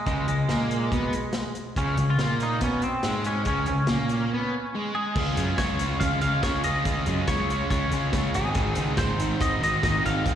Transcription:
0.06 C#2 C#3 G#3, kick, closed hi-hat
0.28 C#2 C#3 G#3, closed hi-hat
0.49 A#2 A#3, snare, closed hi-hat
0.71 closed hi-hat
0.92 B2 B3, kick, closed hi-hat
1.13 closed hi-hat
1.33 snare, closed hi-hat
1.55 closed hi-hat
1.76 C#2 C#3 C#4, kick, closed hi-hat
1.97 C#2 C#3, closed hi-hat
2.10 F4
2.19 A#2 A#3, snare, closed hi-hat
2.40 D#4, closed hi-hat
2.61 B2 B3 C#4, kick, closed hi-hat
2.82 C4, closed hi-hat
3.03 G#2 G#3, snare, closed hi-hat
3.24 C#4, closed hi-hat
3.45 C#2 C#3 C#4, kick, closed hi-hat
3.66 C#2 C#3 C#4, closed hi-hat
3.87 A#2 A#3, snare, closed hi-hat
4.09 closed hi-hat
4.33 B3
4.75 G#3
4.95 G#4
5.15 C#2 C#3 G#3 C#4 F4, kick, crash
5.37 F#2 C#3 G#3 C#4 F4, closed hi-hat
5.58 C#2 C#3 G#3 C#4 F4 C#5, kick, snare, closed hi-hat
5.79 C#3 G#3 C#4 F4, closed hi-hat
6.00 C#2 C#3 G#3 C#4 F4 F5, kick, closed hi-hat
6.21 C#2 C#3 G#3 C#4 F4 F5, closed hi-hat
6.42 C#2 C#3 G#3 C#4 F4 C#5, kick, snare, closed hi-hat
6.64 C#2 C#3 G#3 C#4 F4 D#5, closed hi-hat
6.85 C#2 C#3 G#3 C#4 F4, kick, closed hi-hat
7.06 F#2 C#3 G#3 C#4 F4, closed hi-hat
7.28 C#2 C#3 G#3 C#4 F4 C#5, kick, snare, closed hi-hat
7.50 C#3 G#3 C#4 F4, closed hi-hat
7.70 C#2 C#3 G#3 C#4 F4 C#5, kick, closed hi-hat
7.91 C#2 C#3 G#3 C#4 F4, closed hi-hat
8.13 C#2 C#3 G#3 C#4 F4, kick, snare, closed hi-hat
8.34 G#1 G#2 D#3 G#3 C4 D#4 G#4, closed hi-hat
8.55 G#1 G#2 D#3 G#3 C4, kick, closed hi-hat
8.59 D#4
8.75 C#2 G#2 D#3 G#3 C4, closed hi-hat
8.80 D#4
8.97 G#1 G#2 D#3 G#3 C4 D#4 C5, kick, snare, closed hi-hat
9.20 G#2 D#3 G#3 C4 D#4, closed hi-hat
9.40 G#1 G#2 D#3 G#3 C4 D#4 D#5, kick, closed hi-hat
9.61 G#1 G#2 D#3 G#3 C4 D#4 D#5, closed hi-hat
9.83 G#1 G#2 D#3 G#3 C4 D#4 D#5, kick, snare, closed hi-hat
10.04 G#1 G#2 D#3 G#3 C4 D#4 F5, closed hi-hat
10.25 G#1 G#2 D#3 G#3 C4 D#4, kick, closed hi-hat

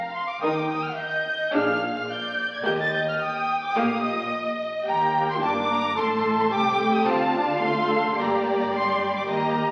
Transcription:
Already playing: F5 A#5
0.13 C6
0.28 D6
0.42 D#2 D#3 D#4 A#4 G5 D#6
0.56 D6
0.70 D#6
0.84 F6
0.97 D#5 G6
1.53 A#1 A#2 D4 G#4 F5 F6
1.96 F6
2.10 D5 G6
2.54 G#6
2.65 D#2 A#3 G4 D#5 G6
2.81 A6
2.94 G6
3.08 F6
3.21 G5 D#6
3.64 D6
3.76 A#1 A#2 A#3 G4 F5 D#6
4.04 D#5
4.87 D#2 A#3 G4 G5 A#5
5.30 C6
5.42 G1 G2 D4 A5 D6
5.70 A#5
5.97 A1 A2 A3 A4 A5 C6
6.39 C6
6.52 C2 C3 A3 G4 G5 D6
6.94 D#6
7.06 D2 D3 C4 F4 F5 A5
7.35 D4 F5
7.61 A3 F4 C6
7.90 A4
8.17 G1 G2 A#3 G4 D5 A#5
8.60 A#5
8.72 G3 G4 C6
9.16 D6
9.28 D#2 A#3 G4 D#5 A#5

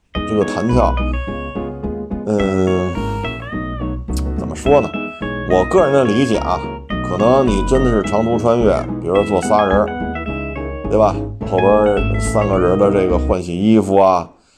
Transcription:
0.15 E2 E3 G#3 B3 D#4 G#4 D#5
0.41 E3 G#3 B3 D#4 E4 G#4 C#5
0.69 B1 E3 G#3 B3 D#4 G#4 B4
0.97 E3 G#3 B3 D#4 G#4 D#5
1.14 C#5
1.27 C#2 C#3 G#3 B3 F4 G#4
1.55 C#2 C#3 G#3 B3 C#4 F4 G#4
1.83 D#2 C#3 G#3 B3 F4 G#4
2.10 F2 C#3 G#3 B3 F4 G#4
2.38 F#2 C#3 E3 A#3 C#4 E4 F#4 E5
2.67 C#3 E3 A#3 C#4 F#4 C#5
2.95 G#1 C#3 E3 A#3 C#4 F#4 A#4
3.23 A#1 C#3 E3 A#3 C#4 F#4 E5
3.42 D#5
3.52 B1 B2 F#3 A3 D#4 F#4
3.80 B2 F#3 A3 D#4 F#4
4.08 C#2 B2 F#3 A3 D#4 F#4
4.25 A3 B3 D#4 F#4
4.36 D#2 B2 F#3 A3 D#4 F#4
4.65 E2 E3 G#3 B3 D#4 E4 G#4 E5
4.94 E3 G#3 B3 D#4 G#4 E5
5.21 B1 E3 G#3 B3 D#4 G#4 C#5
5.50 E3 G#3 B3 D#4 E4 G#4 D#5
5.77 F#2 C#3 E3 F#3 A#3 C#4 E4 F#4 C#5
6.05 C#3 E3 A#3 C#4 F#4 C#5
6.33 C#2 C#3 E3 A#3 C#4 F#4 A#4
6.63 C#3 E3 A#3 C#4 F#4
6.90 B1 B2 F#3 A3 D#4 F#4 D#5
7.19 B2 F#3 A3 D#4 F#4 C#5
7.34 F#3 A3 B3 D#4
7.46 F#1 B2 F#3 A3 D#4 F#4 B4
7.75 B2 F#3 A3 D#4 F#4 D#5
8.03 E2 E3 G#3 B3 D#4 G#4 E5
8.31 E3 G#3 B3 D#4 G#4
8.59 B1 E3 G#3 B3 D#4 G#4
8.76 E3 G#3 B3 D#4
8.88 E3 G#3 B3 D#4 G#4
9.15 E2 E3 G#3 B3 E4 G#4 E5
9.43 E3 G#3 B3 E4 G#4 F#5
9.59 G#3 G#5
9.70 E2 E3 G#3 B3 E4 G#4 G#5
9.86 B3 F#5
10.00 D#2 E3 G#3 B3 E4 G#4
10.15 E3 E5
10.25 C#2 C#3 E3 G#3 E5
10.29 D#4 G#4
10.55 C#3 D#3 E3 D#4 G#4 C#5
10.84 G#1 C#3 E3 D#4 G#4
11.02 E3 G#3 C#4 D#4
11.13 C#3 E3 D#4 G#4
11.41 A1 C#3 E3 A3 C#4 E4 A4
11.58 A3 G#5
11.69 F#1 C#3 E3 A3 C#4 A4
11.86 G#3 F#5
11.97 G#1 C#3 E3 A3 C#4 A4 E5
12.14 A3 E5
12.25 A1 C#3 E3 A3 C#4 A4
12.41 E3 C#5
12.53 B1 B2 D#3 F#3 B3 D#4 F#4 D#5
12.81 B2 F#3 B3 D#4 F#4
13.09 C#2 B2 F#3 B3 D#4 F#4

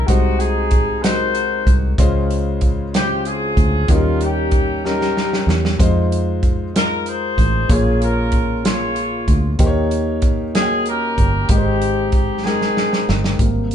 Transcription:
Already playing: G#3 E4 A#4
0.06 C2 C3 G#3 D#4 F#4 C5, kick, closed hi-hat
0.39 D#4 G#4, closed hi-hat
0.71 kick, closed hi-hat
1.02 G#3 D#4 F#4 A#4 C5, snare, closed hi-hat
1.35 closed hi-hat
1.66 C2, kick, closed hi-hat
1.98 C#2 C#3 G#3 C#4 F4 C5, kick, closed hi-hat
2.31 closed hi-hat
2.61 kick, closed hi-hat
2.93 C#3 G#3 E4 G4 C5, snare, closed hi-hat
3.01 F4
3.25 C4 F4 G#4, closed hi-hat
3.57 D2, kick, closed hi-hat
3.88 D#2 D#3 F#3 A#3 C#4 D#4 F4 A#4, kick, closed hi-hat
3.95 G3
4.21 A#3 C#4 G4, closed hi-hat
4.51 kick, closed hi-hat
4.84 G3 C#4 D#4 G4 A#4, snare
5.01 snare
5.17 snare
5.33 snare
5.47 E2, snare
5.65 snare
5.79 F2 G#3 D#4 F4 C5, kick, closed hi-hat
6.12 closed hi-hat
6.43 kick, closed hi-hat
6.74 G#3 D#4 F4 A#4, snare, closed hi-hat
7.06 D#4 G#4 C5, closed hi-hat
7.38 A1, kick, closed hi-hat
7.69 A#1 A#2 A#3 C#4 F4 G#4 C#5, kick, closed hi-hat
8.02 C#4 F4 A#4, closed hi-hat
8.32 kick, closed hi-hat
8.64 A#3 F4 G#4 C#5 C6, snare, closed hi-hat
8.96 closed hi-hat
9.28 D2, kick, closed hi-hat
9.59 D#2 D#3 A#3 D#4 G4 C5, kick, closed hi-hat
9.66 C#5
9.91 closed hi-hat
10.22 kick, closed hi-hat
10.54 A#3 D#4 F#4 G#4 C#5, snare, closed hi-hat
10.62 G5
10.86 A#4, closed hi-hat
10.90 C#4 G4
11.18 G1, kick, closed hi-hat
11.49 G#1 G#2 G#3 C4 D#4 G4 A#4, kick, closed hi-hat
11.58 C5
11.82 closed hi-hat
12.12 G4, kick, closed hi-hat
12.44 G#3 C4 D#4 G#4 A#4 G5, snare
12.62 snare
12.77 snare
12.93 snare
13.09 G1, snare
13.24 snare
13.39 G#1 C3 G3 A#3, kick, closed hi-hat
13.71 closed hi-hat

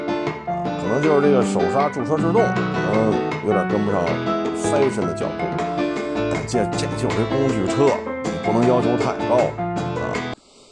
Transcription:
0.08 D2 A3 D4 F4 A4 A5, high bongo, high conga
0.26 muted steel-string acoustic guitar stroke, high bongo, high conga, low conga, claves
0.46 F3 F4 F5, high conga
0.64 G1 D3 A3 D4 F4, high bongo, low bongo, high conga
0.84 B3 B4 B5, high bongo, high conga
1.03 D3 G3 B3 G4, high bongo, high conga, claves
1.22 G3 B3 D4 G4 D5 D6, high bongo, high conga
1.41 high bongo, high conga
1.59 G2 G3 B3 G4 G5, high bongo
1.79 B3 B4 B5, muted steel-string acoustic guitar stroke, high bongo, high conga, claves
1.99 D4 D5 D6, high conga
2.17 B1 D3 G3 B3 G4, high bongo, low bongo, high conga
2.37 F#3 F#4 F#5, high bongo, high conga, claves
2.54 B2 D#3 F#3 A3 B3 F#4 F#5, high bongo, high conga
2.74 D#3 A3 B3 F#4 B4 B5, high bongo, high conga
2.93 high bongo, high conga, claves
3.12 F#2 D#3 A3 B3 F#4 A4 A5, high bongo, high conga
3.31 muted steel-string acoustic guitar stroke, high bongo, high conga, low conga, claves
3.51 F#3 F#4 F#5, high conga
3.69 E2 D#3 A3 B3 F#4, high bongo, low bongo, high conga
3.88 B3 B4 B5, high bongo, high conga
4.07 B2 E3 G#3 B3 E4, high bongo, high conga, claves
4.26 E3 G#3 B3 E4 E5 E6, high bongo, high conga
4.45 high bongo, high conga
4.63 G#2 E3 G#3 B3 E4 G#4 G#5, high bongo, high conga
4.76 high conga
4.82 B3 B4 B5, muted steel-string acoustic guitar stroke, high bongo, claves
4.89 high conga
5.02 E4 E5 E6, low conga
5.20 D2 E3 G#3 B3 E4, high bongo, low bongo
5.39 F3 F4 F5, high bongo, claves
5.52 low conga
5.59 D3 F3 A3 D4 F4 F5, high bongo, high conga, maracas
5.77 A3 D4 F4 D5 D6, high bongo, high conga
5.96 high bongo, high conga, claves, maracas
6.15 A1 A3 D4 F4 A4 A5, high bongo, high conga, maracas
6.34 muted steel-string acoustic guitar stroke, high bongo, high conga, low conga, claves, maracas
6.54 F3 F4 F5, high conga
6.72 A1 D3 A3 D4 F4, high bongo, low bongo, high conga, maracas
6.91 A3 A4 A5, high bongo, high conga, maracas
7.10 E3 A3 C4 E4, high bongo, high conga, claves, maracas
7.30 A3 C4 E4 C5 C6, high bongo, high conga
7.49 high bongo, high conga, maracas
7.68 E2 E3 A3 C4 E4 E5, high bongo, maracas
7.86 A3 A4 A5, muted steel-string acoustic guitar stroke, high bongo, high conga, claves, maracas
8.06 C4 C5 C6, high conga
8.24 D2 E3 A3 C4 E4, high bongo, low bongo, high conga, maracas
8.43 F3 F4 F5, high bongo, high conga, claves, maracas
8.62 D3 F3 A3 D4 F4 F5, high bongo, high conga, maracas
8.82 A3 D4 F4 D5 D6, high bongo, high conga
9.00 high bongo, high conga, claves, maracas
9.19 A1 A3 D4 F4 A4 A5, high bongo, high conga, maracas
9.38 muted steel-string acoustic guitar stroke, high bongo, high conga, low conga, claves, maracas
9.58 F3 F4 F5, high conga
9.76 E1 D3 A3 D4 F4, high bongo, low bongo, high conga, maracas
9.96 B3 B4 B5, high bongo, high conga, maracas
10.14 B2 E3 G#3 B3 E4, high bongo, high conga, claves, maracas

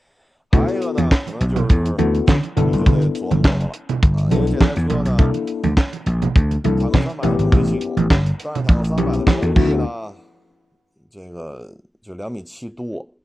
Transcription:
0.53 D2 B3 E4 F#4 A4, kick, closed hi-hat, muted conga, low conga
0.68 closed hi-hat
0.82 closed hi-hat
0.98 E2, closed hi-hat, high conga
1.11 kick, snare, clap
1.27 closed hi-hat, muted conga
1.40 B1, closed hi-hat
1.56 closed hi-hat, low conga
1.69 E2, kick, closed hi-hat, muted conga
1.85 closed hi-hat
1.98 D2 B3 E4 F#4 A4, closed hi-hat, high conga
2.15 closed hi-hat
2.27 D3, kick, snare, clap, high conga
2.43 closed hi-hat, muted conga
2.57 G1 B3 D4 E4 A4, closed hi-hat, high conga, low conga
2.72 F#1, closed hi-hat
2.86 G1, kick, closed hi-hat, muted conga, low conga
3.02 closed hi-hat
3.15 closed hi-hat
3.31 G1, closed hi-hat, high conga
3.44 F#1, kick, snare, clap, muted conga
3.60 closed hi-hat
3.74 closed hi-hat
3.89 closed hi-hat, low conga
4.03 G1, kick, closed hi-hat
4.18 closed hi-hat
4.31 B1 B3 D4 E4 A4, closed hi-hat, high conga
4.47 closed hi-hat
4.61 kick, snare, clap, high conga
4.76 E2, closed hi-hat
4.90 A#1, closed hi-hat, high conga, low conga
5.05 B1, closed hi-hat
5.18 C2 A#3 D4 E4 A4, kick, closed hi-hat, low conga
5.34 closed hi-hat, muted conga
5.47 closed hi-hat
5.64 D2, closed hi-hat, high conga
5.77 kick, snare, clap, muted conga
5.93 closed hi-hat, muted conga
6.06 A#1, closed hi-hat
6.22 closed hi-hat, low conga
6.36 D2, kick, closed hi-hat, muted conga
6.51 closed hi-hat, muted conga
6.64 C2 A#3 D4 E4 A4, closed hi-hat, high conga
6.80 closed hi-hat
6.94 C3, kick, snare, clap, muted conga, high conga
7.09 closed hi-hat
7.22 A1 B3 C#4 E4 G4, closed hi-hat, high conga, low conga
7.38 G#1, closed hi-hat
7.52 A1, kick, closed hi-hat, muted conga, low conga
7.67 closed hi-hat, muted conga
7.81 closed hi-hat
7.97 A1, closed hi-hat, high conga
8.10 G1, kick, snare, clap, muted conga
8.26 closed hi-hat
8.39 closed hi-hat
8.55 closed hi-hat, low conga
8.69 A1, kick, closed hi-hat, muted conga
8.84 closed hi-hat
8.97 B1 B3 C#4 E4 G4, closed hi-hat, high conga
9.13 closed hi-hat
9.27 E4 G4, kick, snare, clap, muted conga, high conga
9.42 E2 F#4 A4, closed hi-hat
9.56 D2 A3 B3 E4 F#4, kick, crash, high conga

